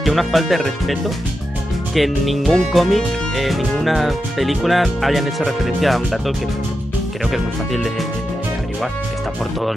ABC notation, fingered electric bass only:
X:1
M:4/4
L:1/16
Q:1/4=100
K:Bbm
V:1 name="Fingered electric bass" clef=bass
B,,,2 z3 F,,2 B,,,2 D,,4- D,, B,,, z | B,,,4- B,,, A,,,2 B,, z B,,2 z2 F,, B,, z | B,,,2 z3 F,,2 B,,,2 D,,4- D,, B,,, z | B,,,3 B,,, z2 B,,, z B,,,2 z A,,,3 B,,,2 |]